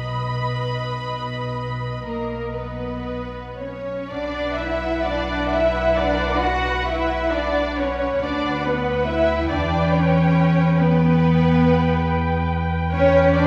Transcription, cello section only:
Already playing: B2
2.05 A#3
2.56 B3
3.60 C#4
4.11 D4
4.58 E4
5.07 D4
5.54 E4
5.99 D4
6.43 F#4
6.88 E4
7.34 D4
7.79 C#4
8.22 D4
8.65 B3
9.07 E4
9.50 D4
9.94 C#4
10.78 B3
12.93 C#4
13.35 D4

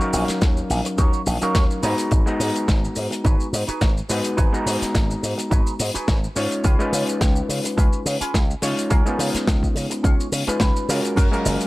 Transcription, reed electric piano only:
0.00 F#3 C#4 D#4 A#4 F5
1.42 F#3 C#4 D#4 A#4 F5
1.83 G#3 B3 D#4 F#4 A#5
2.26 G#3 B3 D#4 F#4 A#5
4.09 G#3 B3 D#4 F#4 B4
4.53 G#3 B3 D#4 F#4 A#5
6.36 G#3 C#4 D#4 F4 C#5
6.79 G#3 C#4 D#4 F4 B4
8.62 G#3 C#4 D#4 F4 C#5
9.06 G#3 B3 C#4 D#4 F4
10.48 G#3 C#4 D#4 F4 B4
10.89 G#3 C#4 F4 F#4 A#4
11.32 F#3 G#3 C#4 A#4 F5

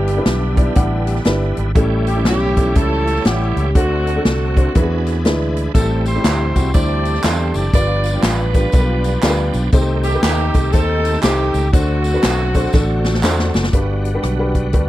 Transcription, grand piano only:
Already playing: G2
0.17 G3 D4 E4 B4
0.56 G3 D4 E4 D5
0.75 G3 D4 E4 F#5
1.25 G3 D4 E4 B4
1.75 A2 G3 C#4 E4 A4
2.15 G3 C#4 E4 A4
2.56 G3 C#4 E4 A4
2.75 G3 C#4 E4 A4
3.25 G3 C#4 E4 F#5
3.75 D3 A3 D4 F#4 C5
4.16 A3 D4 F#4 A4
4.56 A3 D4 F#4 C5
4.75 E3 F#3 D4 E4 B4
4.81 G#4
5.24 G#3 D4 E4 B4
5.74 A2 G3 C4 E4 A4
6.15 G3 C4 E4 G4
6.55 G3 C4 E4 F#4
6.73 D3 G3 D4 E4 C5
7.23 G3 D4 E4 A4
7.73 G2 G3 D4 F4 B4
8.14 G3 D4 F4 G4
8.54 G3 D4 F4 B4
8.72 B2 G3 D4 F4 A4
8.80 B4
9.22 G3 D4 F4 A4
9.30 B4
9.72 C3 A3 D#4 G4 C5
10.13 A3 D#4 G4 B4
10.54 A3 D#4 G4 D#5
10.73 A3 D#4 G4 C5
11.23 A3 D#4 G4 C5
11.72 D3 A3 D4 F#4 C5
12.13 A3 D4 F#4 B4
12.54 A3 D4 F#4 C5
12.73 A3 D4 F#4 A4
13.23 A3 D4 F#4 C5
13.73 G2 G3 D4 F#4 B4
14.14 G3 D4 F#4 B4
14.38 G3 D4 F#4 B4
14.72 G3 D4 F#4 B4

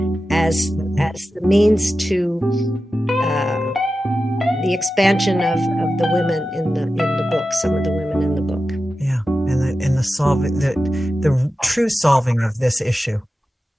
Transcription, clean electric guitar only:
3.09 C5
3.76 G5
4.41 F#5
5.06 G5
5.39 G5
5.85 F#5
6.03 F#5
7.00 E5
7.32 E5

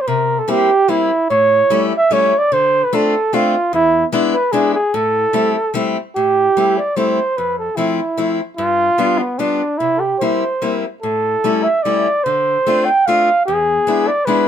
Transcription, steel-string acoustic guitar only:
0.08 C3
0.48 G3 A#3 C4 E4
0.88 G3 A#3 C4 E4
1.30 A2
1.70 G3 A3 C#4 E4
2.11 G3 A3 C#4 E4
2.52 D3
2.93 A3 C4 D4 F4
3.33 A3 C4 D4 F4
3.73 E2
4.12 G#3 B3 D4 E4
4.53 G#3 B3 D4 E4
4.94 A2
5.33 G3 A3 C4 E4
5.74 G3 A3 C4 E4
6.16 A2
6.57 G3 A3 C4 E4
6.96 G3 A3 C4 E4
7.38 F2
7.77 F3 A3 C4 E4
8.17 F3 A3 C4 E4
8.58 G2
8.98 G3 B3 D4 F4
9.39 G3 B3 D4 F4
9.80 C3
10.21 G3 A#3 C4 E4
10.62 G3 A#3 C4 E4
11.03 A2
11.44 G3 A3 C#4 E4
11.85 G3 A3 C#4 E4
12.26 D3
12.66 A3 C4 D4 F4
13.07 A3 C4 D4 F4
13.48 E2
13.87 G#3 B3 D4 E4
14.27 G#3 B3 D4 E4

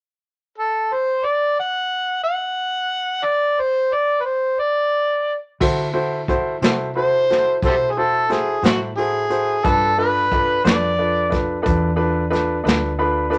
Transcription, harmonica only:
0.58 A4
0.93 C5
1.25 D5
1.60 F#5
2.24 F#5
3.25 D5
3.60 C5
3.93 D5
4.21 B4
4.25 C5
4.59 D5
6.97 C5
7.66 G4 A4 C5
7.91 G#4
7.99 A4
8.31 G#4
8.65 F#4
8.97 G#4
9.65 A4
9.99 B4
10.65 D5

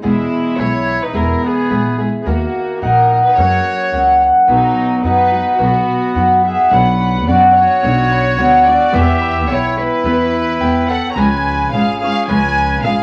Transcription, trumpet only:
0.05 G#3
0.60 E4
1.04 D#4
1.15 E4
1.44 B3
2.21 B3
2.28 A#3
2.82 D#4
3.26 D#4
3.39 F#4
4.50 F#3
5.04 D#4
5.62 B3
6.48 G#4
6.73 B4
7.29 F#4
7.50 F#4
7.57 F#4
8.68 F#4
8.95 G4
9.49 E4
9.78 E4
10.89 A4
11.11 C#5
11.16 B4
11.74 G#4
12.00 G#4
12.29 B4
12.85 G#4

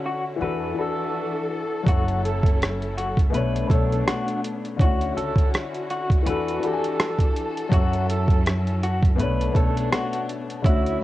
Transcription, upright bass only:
0.41 E2
1.87 F#1
3.33 B1
3.70 B1
4.80 D2
5.17 C#2
6.26 E2
7.72 F#2
9.18 B1
9.55 B1
10.65 D2

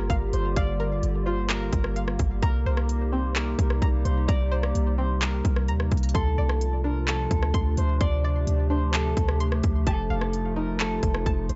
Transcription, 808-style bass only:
0.10 G1
0.33 G1
0.56 G1
1.03 G1
1.73 G1
2.19 G1
2.43 C2
2.66 C2
3.59 C2
3.82 C2
4.05 C2
4.29 C2
4.75 C2
5.45 C2
5.68 D#2
5.92 C2
6.15 D2
6.38 C2
7.31 D2
7.54 D2
7.78 D2
8.01 D2
8.47 D2
9.17 D2
9.64 D2
9.87 F1
10.10 F1
11.03 F1
11.26 F1
11.50 F1

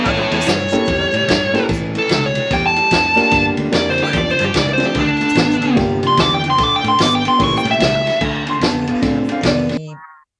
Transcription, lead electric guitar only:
0.07 E4 C#5
0.20 E4 C#5
0.34 E4 C#5
0.48 C#5
1.98 A4
2.26 C#5
2.53 G5
2.66 A5
3.74 D5
3.90 C5
4.03 G4
4.18 D5
4.31 C5
4.45 G4
4.58 D5
4.73 C5
4.86 G4
5.00 D4
6.07 C6
6.21 D6
6.34 G5
6.50 C6
6.63 D6
6.76 G5
6.88 C6
7.03 D6
7.15 G5
7.28 C6
7.44 C#6
7.58 G5
7.71 E5

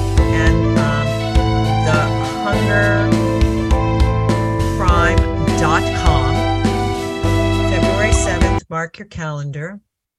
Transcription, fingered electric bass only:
Already playing: G1
0.17 A1
1.35 A1
2.52 A1
3.71 A1
4.59 F#1
4.88 G1
6.06 G1
7.23 G1
8.41 G1

